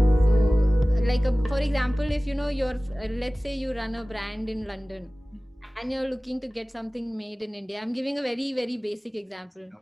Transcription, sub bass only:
0.00 0.16 G#1 loud
0.19 0.47 G#1 medium
0.51 2.06 G#1 loud
2.09 2.69 F#1 loud
2.72 3.00 F#1 medium
3.03 4.58 F#1 medium
4.61 5.21 F#1 medium
5.25 5.52 F#1 medium
5.56 6.19 F#1 loud
6.19 7.11 E1 medium

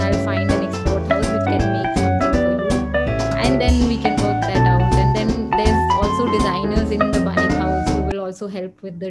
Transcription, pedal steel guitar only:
0.00 0.69 E5 medium
1.11 1.21 E5 medium
1.47 1.60 F#5 loud
1.59 1.83 G5 loud
1.84 1.97 G5 medium
1.97 2.20 F#5 loud
2.21 2.32 E5 medium
2.34 2.56 D5 loud
2.59 2.94 C#5 medium
2.94 3.06 D5 medium
3.08 3.68 E5 medium
4.05 4.17 F#5 medium
4.18 4.43 F#5 medium
4.42 4.47 G5 medium
4.55 4.78 A5 loud
4.80 5.14 A5 loud
5.53 5.64 A5 medium
5.65 5.90 A5 medium
5.90 6.03 B5 medium
6.02 6.25 C6 loud
6.27 6.61 C6 medium
7.01 7.13 D#5 medium
7.14 7.21 D#5 medium
7.37 7.49 D#5 medium
7.50 8.12 F#5 loud

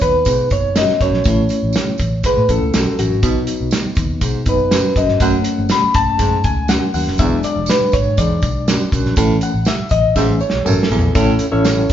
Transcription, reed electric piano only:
0.00 1.21 F#3 medium
0.00 1.22 B3 medium
0.00 1.22 D#4 medium
0.00 0.48 B4 loud
0.52 0.77 C#5 loud
0.77 1.00 D#5 medium
1.02 2.21 C#5 loud
1.25 1.95 A3 medium
1.25 1.96 C#4 medium
1.25 1.96 E4 medium
2.26 2.51 B4 medium
2.49 2.71 A3 soft
2.49 2.71 C#4 soft
2.49 2.71 E4 medium
2.49 3.00 A4 medium
2.99 3.69 F#4 medium
3.23 4.45 F#3 medium
3.23 4.45 B3 medium
3.23 4.46 D#4 medium
4.46 4.69 F#3 soft
4.46 4.69 B3 soft
4.46 4.69 D#4 medium
4.46 4.99 B4 medium
4.97 5.20 D#5 medium
5.20 7.14 F#3 medium
5.20 7.15 A3 medium
5.20 7.15 C#4 medium
5.20 5.73 F#5 loud
5.71 5.96 B5 loud
5.95 6.46 A5 loud
6.45 6.70 G#5 medium
6.69 6.92 F#5 loud
6.94 7.20 F#5 medium
7.18 9.13 F#3 medium
7.18 9.13 G#3 medium
7.18 9.14 D4 medium
7.18 7.45 E5 loud
7.44 7.70 D5 medium
7.70 7.95 B4 medium
7.94 8.19 C#5 loud
8.18 8.88 D5 medium
9.17 9.50 E3 medium
9.17 9.50 A3 medium
9.17 9.51 C#4 medium
9.43 9.68 F#5 medium
9.68 9.90 E5 loud
9.91 10.14 D#5 loud
10.15 10.38 E3 soft
10.15 10.38 A3 medium
10.15 10.38 C#4 medium
10.15 10.39 E5 loud
10.41 10.67 C#5 medium
10.65 11.12 A4 medium
11.15 11.45 C#4 medium
11.15 11.45 E4 medium
11.15 11.45 A4 medium
11.15 11.45 C#5 medium
11.15 11.45 E5 medium
11.52 11.93 C#4 medium
11.52 11.93 E4 medium
11.52 11.93 A4 medium
11.52 11.93 C#5 medium
11.52 11.93 E5 loud

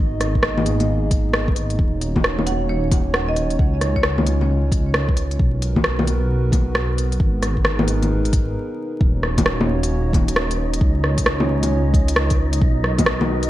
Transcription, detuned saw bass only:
0.00 1.77 G#1 medium
1.79 3.58 D#1 medium
3.59 5.38 C#2 medium
5.40 7.18 B1 medium
7.20 8.55 G#1 medium
9.01 10.80 D#1 medium
10.81 12.60 C#2 medium
12.61 13.49 B1 medium

